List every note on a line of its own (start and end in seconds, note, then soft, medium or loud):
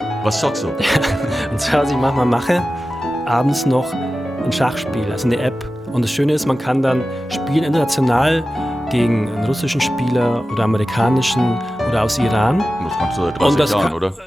0.00 0.43 A2 medium
0.00 0.11 F#5 medium
0.10 0.21 G#5 medium
0.21 0.33 F#5 medium
0.33 0.44 E5 medium
0.45 0.85 A3 soft
0.45 0.85 C#4 soft
0.45 0.85 E4 soft
0.45 0.56 D5 medium
0.56 0.67 B4 medium
0.67 0.78 C#5 medium
0.78 0.88 B4 medium
0.89 1.27 A3 soft
0.89 1.27 C#4 soft
0.89 1.28 E4 medium
0.89 0.99 C#5 medium
0.99 1.09 D5 medium
1.10 1.20 E5 medium
1.20 1.30 C#5 medium
1.31 1.73 D2 medium
1.31 1.62 D5 medium
1.61 1.73 E5 medium
1.72 2.12 A3 soft
1.72 2.13 C#4 soft
1.72 2.13 F#4 soft
1.72 1.83 F#5 medium
1.84 1.95 G#5 medium
1.94 2.05 B5 medium
2.06 2.16 A5 medium
2.16 2.54 A3 soft
2.16 2.55 C#4 soft
2.16 2.55 F#4 medium
2.16 2.48 B5 medium
2.48 2.58 A5 medium
2.58 3.01 E2 medium
2.58 2.91 G#5 medium
2.90 3.02 B5 medium
3.02 3.45 E3 soft
3.02 3.45 B3 soft
3.02 3.45 E4 soft
3.02 3.14 A5 medium
3.14 3.26 G#5 medium
3.26 3.37 F#5 medium
3.38 3.49 G#5 medium
3.49 3.88 E3 soft
3.49 3.88 B3 soft
3.49 3.89 E4 soft
3.49 3.81 F#5 medium
3.82 3.92 E5 medium
3.92 4.36 F#2 soft
3.92 4.33 C#3 soft
3.92 4.34 A3 soft
3.92 4.34 A4 soft
3.92 4.02 F#5 medium
4.03 4.13 E5 soft
4.13 4.25 D5 medium
4.25 4.37 C#5 soft
4.38 4.85 F2 soft
4.38 4.82 D#3 soft
4.38 4.82 A3 soft
4.38 4.83 F4 soft
4.38 4.74 D#5 medium
4.73 4.85 D5 medium
4.86 5.34 E2 soft
4.86 5.31 E3 soft
4.86 5.31 G#3 soft
4.86 5.31 D4 soft
4.86 4.97 C#5 medium
4.98 5.09 B4 soft
5.10 5.22 A4 soft
5.23 5.35 B4 medium
5.35 5.85 A2 soft
5.35 6.39 A4 medium
5.87 6.35 E3 soft
5.87 6.35 A3 soft
5.87 6.35 C#4 soft
6.40 6.85 E3 soft
6.40 6.85 A3 soft
6.40 6.85 C#4 soft
6.88 7.31 F#2 soft
6.88 6.95 C#5 medium
6.96 7.02 B4 medium
7.00 7.31 C#5 medium
7.31 7.70 F#3 soft
7.31 7.70 A3 soft
7.31 7.71 C#4 soft
7.31 7.74 F#5 medium
7.74 8.11 F#3 soft
7.74 8.11 A3 soft
7.74 8.11 C#4 soft
7.74 8.04 G#5 medium
8.03 8.46 A5 medium
8.15 8.56 D2 soft
8.46 8.57 G#5 medium
8.55 8.95 F#3 soft
8.55 8.95 A3 soft
8.55 8.95 D4 soft
8.55 8.88 F#5 medium
8.87 8.98 E5 medium
8.98 9.35 F#3 soft
8.98 9.35 A3 soft
8.98 9.35 D4 soft
8.98 9.38 D5 medium
9.36 9.79 F2 soft
9.36 9.79 F5 medium
9.80 10.18 G#3 soft
9.80 10.18 C#4 soft
9.80 10.21 A5 medium
10.21 10.56 G#3 soft
10.21 10.56 C#4 soft
10.21 10.50 B5 medium
10.49 10.89 C#6 medium
10.60 10.99 F#2 medium
10.88 10.99 B5 medium
10.99 11.37 F#3 soft
10.99 11.37 A3 soft
10.99 11.37 F#4 medium
10.99 11.30 A5 medium
11.31 11.40 G#5 medium
11.39 11.75 F#3 soft
11.39 11.76 A3 soft
11.39 11.76 F#4 medium
11.39 11.78 F#5 medium
11.79 12.19 D2 medium
11.79 12.20 D5 medium
12.19 12.58 F#3 medium
12.19 12.58 A3 medium
12.19 12.58 F#4 medium
12.19 12.61 F#5 medium
12.60 12.96 F#3 soft
12.60 12.96 A3 soft
12.60 12.97 F#4 soft
12.60 12.90 G#5 medium
12.91 13.00 A5 medium
13.00 13.40 B1 medium
13.00 13.41 G5 loud
13.40 13.79 D3 medium
13.40 13.79 B3 medium
13.40 13.79 G4 medium
13.40 13.82 B5 loud
13.82 13.87 D3 soft
13.82 13.87 B3 soft
13.82 13.87 G4 medium
13.82 13.87 C#6 loud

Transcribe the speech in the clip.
Was zockst du? und zwar, was ich manchmal mache, abends noch ein Schachspiel, also eine App. Und das Schöne ist, man kann dann spielen international gegen einen russischen Spieler oder amerikanischen oder aus Iran. Das kannst du seit 30 Jahren, kann, oder?